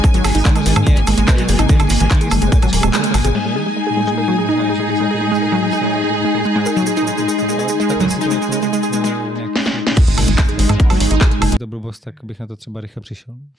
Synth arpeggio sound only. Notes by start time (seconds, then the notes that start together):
0.04 A#4
0.14 F#3
0.25 G#4
0.35 D#4
0.45 G#3
0.56 G#3
0.66 G#3
0.76 G#3
0.87 G#3
0.97 G#4
1.07 G#3
1.18 G#3
1.28 A#4
1.38 F#3
1.49 G#4
1.59 D#4
1.69 G#3
1.80 G#3
1.90 G#3
2.00 G#3
2.11 G#3
2.21 G#4
2.31 G#3
2.42 G#3
2.52 A#4
2.63 F#3
2.73 A#4
2.83 G#3
2.94 G#3
3.04 G#3
3.14 A#3
3.25 G#4
3.35 G#3
3.45 G#3
3.56 G#3
3.66 G#3
3.76 G#3
3.87 G#4
3.97 G#3
4.07 G#3
4.18 A#4
4.28 F#3
4.38 G#4
4.49 D#4
4.59 G#3
4.69 G#3
4.80 G#3
4.90 G#3
5.00 G#3
5.11 G#4
5.21 G#3
5.31 G#3
5.42 A#4
5.52 F#3
5.63 G#4
5.73 D#4
5.83 G#3
5.94 G#3
6.04 G#3
6.14 G#3
6.25 G#3
6.35 G#4
6.45 G#3
6.56 G#3
6.66 A#4
6.76 F#3
6.87 G#4
6.97 D#4
7.07 G#3
7.18 G#3
7.28 G#3
7.38 G#3
7.49 G#3
7.59 G#4
7.69 G#3
7.80 G#3
7.90 A#4
8.00 F#3
8.11 G#4
8.21 D#4
8.31 G#3
8.42 G#3
8.52 G#3
8.63 G#3
8.73 G#3
8.83 G#4
8.94 G#3
9.04 G#3
9.97 G#3
10.07 G#3
10.18 G#3
10.28 G#3
10.38 G#3
10.49 G#4
10.59 G#3
10.69 G#3
10.80 A#4
10.90 F#3
11.00 G#4
11.11 D#4
11.21 G#3
11.31 G#3
11.42 G#3
11.52 G#3